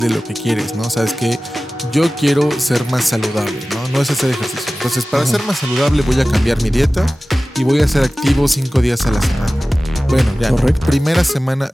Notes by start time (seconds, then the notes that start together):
Already playing: D#4 F#4 A#4 F#5, riser
0.01 D#4, closed hi-hat, shaker
0.12 snare, shaker
0.25 closed hi-hat, shaker
0.36 open hi-hat, shaker
0.49 D#4, closed hi-hat, shaker
0.60 snare, shaker
0.73 shaker
0.84 open hi-hat, shaker
0.97 closed hi-hat, shaker
1.08 snare, shaker
1.21 open hi-hat, shaker
1.32 open hi-hat, shaker
1.45 closed hi-hat, shaker
1.56 snare, shaker
1.69 closed hi-hat, shaker
1.80 open hi-hat, shaker
1.93 closed hi-hat, shaker
2.04 snare, shaker
2.17 open hi-hat, shaker
2.28 snare, open hi-hat, shaker
2.41 F#4, closed hi-hat, shaker
2.52 snare, shaker
2.65 shaker
2.76 snare, open hi-hat, shaker
2.89 closed hi-hat, shaker
3.00 snare, shaker
3.13 closed hi-hat, shaker
3.24 snare, open hi-hat, shaker
3.37 F#4, closed hi-hat, shaker
3.48 snare, shaker
3.61 closed hi-hat, shaker
3.72 snare, open hi-hat, shaker
3.85 closed hi-hat, shaker
3.96 snare, shaker
4.09 snare, closed hi-hat, shaker
4.20 snare, open hi-hat, shaker
4.33 F#4, snare, closed hi-hat, shaker
4.44 snare, shaker
4.57 snare, shaker
4.68 snare, open hi-hat, shaker
4.81 F#4, snare, closed hi-hat, shaker
4.92 F#4, reverse cymbal
5.16 F#4
5.40 F#4, snare
5.53 snare
5.64 F#4
5.77 snare
5.88 D#1, kick, closed hi-hat, crash, impact, shaker
6.01 A#4, open hi-hat
6.12 C#2, open hi-hat, shaker
6.25 F#4, closed hi-hat, shaker
6.36 kick, snare, closed hi-hat, shaker
6.49 D#1
6.60 open hi-hat, shaker
6.73 closed hi-hat, shaker
6.84 D#1, kick, closed hi-hat, shaker
6.97 D#2, closed hi-hat
7.08 open hi-hat, shaker
7.21 closed hi-hat, shaker
7.31 kick, snare, closed hi-hat, shaker
7.45 closed hi-hat
7.56 D#4, open hi-hat, shaker
7.69 D#4, closed hi-hat, shaker
7.80 D#1, kick, closed hi-hat, shaker
7.93 closed hi-hat
8.04 open hi-hat, shaker
8.17 D#4, closed hi-hat, shaker
8.27 D#1, kick, snare, closed hi-hat, shaker
8.52 open hi-hat, shaker
8.65 closed hi-hat, shaker
8.76 kick, closed hi-hat, shaker
8.89 open hi-hat
9.00 F#1, open hi-hat, shaker
9.13 closed hi-hat, shaker
9.23 D#1, kick, snare, closed hi-hat, shaker
9.37 closed hi-hat
9.48 C#2, open hi-hat, shaker
9.61 D#1, closed hi-hat, shaker
9.72 D#1, kick, closed hi-hat, shaker
9.85 open hi-hat
9.96 C#2, open hi-hat, shaker
10.09 F#4, closed hi-hat, shaker
10.19 kick, snare, closed hi-hat, shaker
10.33 D#1
10.44 open hi-hat, shaker
10.57 closed hi-hat, shaker
10.68 D#1, kick, closed hi-hat, shaker
10.81 D#2, closed hi-hat
10.92 open hi-hat, shaker
11.05 closed hi-hat, shaker
11.15 kick, snare, closed hi-hat, shaker
11.29 G#4, closed hi-hat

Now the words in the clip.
de lo que quieres, ¿no? Sabes que yo quiero ser más saludable, ¿no? No es hacer ejercicio. Entonces, para ser más saludable voy a cambiar mi dieta y voy a ser activo cinco días a la semana. Bueno, ya. no. Correcto. Primera semana